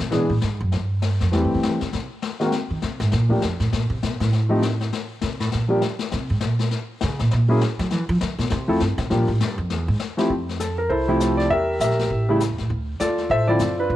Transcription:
0.00 C3
0.11 B2 E3 G#3 B3 D4 G#4, brush sweep, snare
0.30 A2
0.42 G#2, snare
0.61 F#2
0.72 G2, brush sweep, snare
1.02 snare
1.20 F2, snare
1.32 E2 E3 G3 A3 C4 G4, brush sweep, snare
1.45 G2
1.55 C3
1.63 E3, snare
1.81 D3, snare
1.93 C3, brush sweep, snare
2.22 snare
2.40 D#3 G#3 A#3 C4 F#4, snare
2.52 brush sweep, snare
2.70 D#3
2.82 C3, snare
3.00 G#2, snare
3.12 A#2, brush sweep, snare
3.29 D2 F3 A3 A#3 D4 G4
3.42 F2, snare
3.60 A2, snare
3.73 A#2, brush sweep, snare
3.90 C3
4.03 B2, snare
4.20 A2, snare
4.33 brush sweep, snare
4.49 F3 A3 C4 D#4 G4
4.62 snare
4.81 snare
4.93 brush sweep, snare
5.21 C3, snare
5.40 A2, snare
5.52 A#2, brush sweep, snare
5.68 F3 G3 A#3 D4 G4
5.82 snare
5.99 snare
6.12 C3, brush sweep, snare
6.30 G#2
6.41 A#2, snare
6.59 snare
6.71 brush sweep, snare
7.01 C#3, snare
7.19 A#2, snare
7.31 A#2, brush sweep, snare
7.48 F#3 A#3 C#4 E4 G#4
7.61 snare
7.79 F#3, snare
7.91 E3, brush sweep, snare
8.09 F3
8.21 D3, snare
8.39 B2, snare
8.50 C3, brush sweep, snare
8.68 E2 F3 A3 C4 E4 A4
8.80 G2, snare
8.98 C3, snare
9.10 A#2 F3 G3 A#3 D4 G4, brush sweep, snare
9.28 A2
9.41 G2, snare
9.58 F2
9.70 E2, brush sweep, snare
9.88 G#2
10.00 snare
10.17 F3 A3 C4 E4 G4, snare
10.30 F2, brush sweep, kick
10.49 snare
10.60 A4, snare, hi-hat pedal
10.78 A#4
10.89 C2 E4 A4 C5, brush sweep, kick
11.08 C3 F3 A3 E4
11.20 snare, hi-hat pedal
11.37 D5, snare
11.50 E2 G4 A#4 E5, brush sweep, kick
11.80 A#1 A#4 E5, snare, hi-hat pedal
11.84 G4
11.90 snare
11.99 snare
12.01 snare
12.11 A1, brush sweep, kick
12.29 C#3 G3 A3 E4
12.40 snare, hi-hat pedal
12.50 E2
12.58 A2, snare
12.70 D2, brush sweep, kick
13.00 D#2 F4 A4 D5, snare, hi-hat pedal
13.18 snare
13.30 A1 A4 C5 E5, brush sweep, kick
13.47 D3 F3 C4 E4 F4 A4 D5
13.59 F#2, snare, hi-hat pedal
13.79 D4 F4 B4
13.90 B1, brush sweep, kick

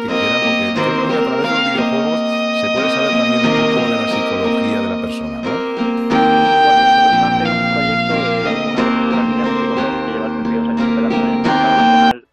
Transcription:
Already playing: G4
0.08 A#3 C4 G4 A#4 D#5
0.42 A#3 C4 G4 A#4
0.76 C3 D#3 A#3 C4 G4 A#4 C5
1.09 A#3 C4 G4 A#4
1.42 A#3 C4 G4 A#4 F5
1.75 A#3 C4 G4 A#4 D#5
2.76 A#3 C4 G4 A#4
3.09 A#3 C4 G4 A#4
3.43 C3 D#3 A#3 C4 G4 A#4
3.76 A#3 C4 G4 A#4
4.10 A#3 C4 G4 A#4
4.43 A#3 C4 G4 A#4
5.43 A#3 C4 G4 A#4
5.77 A#3 C4 G4 A#4
6.10 D#2 C3 D#3 A#3 C4 G4 A#4 G5
6.43 A#3 C4 G4 A#4
6.76 A#3 C4 G4 A#4
7.10 A#1 A#3 C4 G4 A#4
7.45 F5
8.10 A#3 C4 G4 A#4
8.43 D2 A#3 C4 G4 A#4 D#5
8.76 D#2 C3 D#3 A#3 C4 G4 A#4 C5
9.10 A#3 C4 G4 A#4
9.28 D2
9.44 A#3 C4 G4 A#4
9.77 D#2 A#3 C4 G4 A#4
10.45 D#2
10.77 A#3 C4 G4 A#4
11.10 D2 A#3 C4 G4 A#4
11.44 D#2 C3 D#3 A#3 C4 G4 A#4 G5
11.77 A#3 C4 G4 A#4

